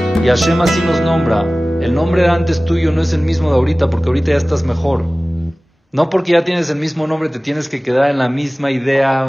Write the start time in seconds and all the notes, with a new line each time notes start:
Already playing: F#2 D#3 A3 B3 F#4
0.15 E2 D#3 A3 B3 F#4, high bongo, low bongo, high conga
0.41 E5, high bongo, low conga
0.65 E2 B2 E3 G3 B3 E4 F#4 B4 E5, low bongo, low conga, claves